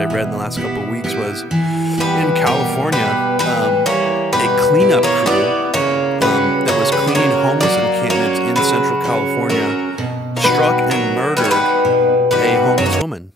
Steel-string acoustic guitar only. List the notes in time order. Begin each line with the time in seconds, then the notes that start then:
Already playing: B3 E4 G4
0.10 B2
0.57 B3 E4 G4
1.04 B3 E4 G4
1.51 E3
1.98 B3 E4 G4
2.46 B2
2.92 B3 E4 G4
3.40 E3
3.86 G3 E4 G4
4.33 B2
4.80 B3 E4 G4
5.26 B3 E4 G4
5.74 C#3
6.21 C#4 F#4 C#5
6.69 C#3
7.16 A#3 F#4 A#4
7.63 F#3
8.10 C#4 F#4 C#5
8.58 C#3
9.04 C#4 F#4 C#5
9.50 C#4 F#4 A#4
9.98 B2
10.45 B3 D#4 F#4
11.38 B3 D#4 F#4
11.85 B2
12.31 B3 D#4 F#4
12.78 F#2